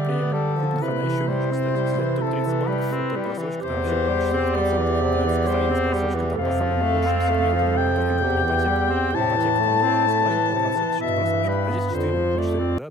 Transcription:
Already playing: bass clarinet D3, tenor saxophone G3, clarinet G4, soprano saxophone D5
0.09 tenor saxophone B3
0.33 tenor saxophone G3, soprano saxophone A4
0.57 tenor saxophone F3
0.79 tenor saxophone C3, bass clarinet C3, clarinet E4, soprano saxophone B4
1.04 tenor saxophone E3
1.27 tenor saxophone G3, soprano saxophone C5
1.51 tenor saxophone C4
1.76 tenor saxophone G3
1.99 tenor saxophone E3
2.21 tenor saxophone C3, soprano saxophone A4
2.46 tenor saxophone E3
2.67 tenor saxophone G3, soprano saxophone B4
2.92 tenor saxophone C4
3.16 tenor saxophone G3
3.38 tenor saxophone E3
3.59 bass clarinet E2, tenor saxophone C3, clarinet G4, soprano saxophone C5
3.85 tenor saxophone E3
4.09 tenor saxophone G3
4.33 tenor saxophone C4
4.54 tenor saxophone G3, soprano saxophone D5
4.78 tenor saxophone E3
5.01 tenor saxophone C3
5.25 tenor saxophone E3
5.47 tenor saxophone G3, soprano saxophone C5
5.70 tenor saxophone C4
5.94 tenor saxophone G3
6.14 tenor saxophone E3
6.35 bass clarinet F2, tenor saxophone C3, clarinet A4, soprano saxophone F5
6.60 tenor saxophone F3
6.82 tenor saxophone A3
7.06 tenor saxophone C4
7.29 tenor saxophone A3
7.53 tenor saxophone F3
7.76 tenor saxophone C3, soprano saxophone G5
7.97 tenor saxophone F3
8.20 bass clarinet E2, tenor saxophone C3, clarinet G4
8.44 tenor saxophone E3
8.67 tenor saxophone G3
8.90 tenor saxophone C4
9.12 bass clarinet A2, tenor saxophone C3, clarinet E4, soprano saxophone A5
9.37 tenor saxophone E3
9.59 tenor saxophone A3
9.82 tenor saxophone C4
10.07 tenor saxophone A3
10.29 tenor saxophone E3
10.53 tenor saxophone C3
10.76 tenor saxophone E3
10.99 bass clarinet G2, tenor saxophone B2, soprano saxophone E5
11.22 tenor saxophone E3
11.45 tenor saxophone G3, soprano saxophone B4
11.69 tenor saxophone B3
11.90 bass clarinet F2, tenor saxophone D3, clarinet F4, soprano saxophone C5
12.13 tenor saxophone F3
12.37 tenor saxophone A3, soprano saxophone D5
12.59 tenor saxophone C4

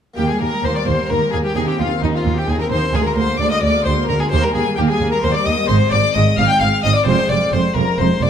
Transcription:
0.14 double bass section D#2, harpsichord A#3 D#4 G4, violin section G4 G5
0.18 cello section D#2, harpsichord D#2, viola section A#3, violin G4
0.29 viola section G3, violin section G#4 G#5, violin G#4
0.40 double bass section D#2, cello section D#2, harpsichord D#2, viola section A#3, violin section A#4 A#5, violin A#4
0.53 viola section G3
0.63 double bass section D#2, cello section D#2, harpsichord D#2, viola section A#3, violin section C5 C6, violin C5
0.74 viola section G3, violin section D5 D6, violin D5
0.86 cello section D#2, harpsichord D#2, double bass section D#2, viola section A#3, violin section C5 C6, violin C5
0.97 viola section G3
1.09 harpsichord D#2, double bass section D#2, cello section D#2, viola section A#3, violin section A#4 A#5, violin A#4
1.21 viola section G3
1.32 cello section D#2, double bass section D#2, harpsichord D#2, viola section A#3, violin G#4, violin section G#4 G#5
1.43 viola section G3, violin G4, violin section G4 G5
1.52 harpsichord C4 D#4 G#4, viola section D#4, violin G#4
1.56 double bass section D#2, cello section D#2, harpsichord D#2, violin section G#4 G#5
1.67 viola section C4, violin G4, violin section G4 G5
1.79 double bass section D#2, cello section D#2, harpsichord D#2, viola section D#4, violin section F4 F5, violin F4
1.91 viola section C4
2.01 double bass section D#2, cello section D#2, harpsichord D#2, viola section D#4, violin section D#4 D#5, violin D#4
2.13 viola section C4, violin section F4 F5, violin F4
2.24 double bass section D#2, cello section D#2, harpsichord D#2, viola section D#4
2.35 viola section C4, violin section G4 G5, violin G4
2.47 double bass section D#2, cello section D#2, harpsichord D#2, viola section D#4, violin section G#4 G#5, violin G#4
2.60 viola section C4, violin section A#4 A#5, violin A#4
2.70 double bass section D#2, cello section D#2, harpsichord D#2, viola section D#4, violin section C5 C6, violin C5
2.83 viola section C4
2.91 double bass section D2, cello section D2, viola section G#3, harpsichord A#3 F4 A#4, violin section G#4 G#5, violin G#4
2.96 harpsichord D2
3.04 viola section A#3, violin section A#4 A#5, violin A#4
3.16 double bass section D2, cello section D2, harpsichord D2, viola section G#3, violin section C5 C6, violin C5
3.29 viola section A#3
3.39 double bass section D2, cello section D2, harpsichord D2, viola section G#3, violin section D5 D6, violin D5
3.51 viola section A#3, violin section D#5 D#6, violin D#5
3.62 cello section D2, double bass section D2, harpsichord D2, viola section G#3, violin section D5 D6, violin D5
3.75 viola section A#3
3.85 cello section D2, double bass section D2, harpsichord D2, viola section G#3, violin C5, violin section C5 C6
3.98 viola section A#3
4.07 cello section D2, double bass section D2, harpsichord D2, viola section G#3, violin section A#4 A#5, violin A#4
4.20 viola section A#3, violin section G#4 G#5, violin G#4
4.29 cello section D#2, double bass section D#2, harpsichord A#3 D#4 G4, violin section C5 C6, violin C5
4.33 harpsichord D#2, viola section A#3
4.43 viola section G3, violin section A#4 A#5, violin A#4
4.53 cello section D#2, double bass section D#2, harpsichord D#2, viola section A#3, violin section G#4 G#5, violin G#4
4.66 viola section G3
4.76 double bass section D#2, cello section D#2, harpsichord D#2, viola section A#3, violin section G4 G5, violin G4
4.88 viola section G3, violin section G#4 G#5, violin G#4
5.00 double bass section D#2, cello section D#2, harpsichord D#2, viola section A#3
5.11 viola section G3, violin section A#4 A#5, violin A#4
5.22 double bass section D#2, cello section D#2, harpsichord D#2, viola section A#3, violin section C5 C6, violin C5
5.34 viola section G3, violin section D5 D6, violin D5
5.45 double bass section D#2, cello section D#2, harpsichord D#2, viola section A#3, violin D#5, violin section D#5 D#6
5.59 viola section G3
5.65 harpsichord G#3 D#4 G#4, violin section C5 C6, violin C5
5.69 double bass section G#1, cello section G#2, harpsichord G#2, viola section G#3
5.91 double bass section G#1, harpsichord G#2, cello section G#2, viola section G#3, violin section D5 D6, violin D5
6.14 double bass section G#1, cello section G#2, harpsichord G#2, viola section G#3, violin section D#5 D#6, violin D#5
6.37 double bass section G#1, harpsichord G#2, cello section G#2, viola section G#3, violin section F5 F6, violin F5
6.48 violin G5, violin section G5 G6
6.59 double bass section G#1, harpsichord G#2, cello section G#2, viola section G#3, violin F5, violin section F5 F6
6.83 double bass section G#1, harpsichord G#2, cello section G#2, viola section G#3, violin D#5, violin section D#5 D#6
6.95 violin D5, violin section D5 D6
7.04 double bass section F1, cello section F2, viola section G#3, harpsichord C4 F4 G#4, violin C5, violin section C6
7.08 harpsichord F2, violin section C5
7.29 double bass section F1, cello section F2, harpsichord F2, viola section G#3, violin D5, violin section D5 D6
7.52 double bass section F1, cello section F2, harpsichord F2, viola section G#3, violin C5, violin section C5 C6
7.75 double bass section F1, cello section F2, harpsichord F2, viola section G#3, violin A#4, violin section A#4 A#5
7.98 double bass section F1, cello section F2, harpsichord F2, viola section G#3, violin C5, violin section C5 C6
8.21 double bass section F1, cello section F2, harpsichord F2, viola section G#3, violin D5, violin section D5 D6

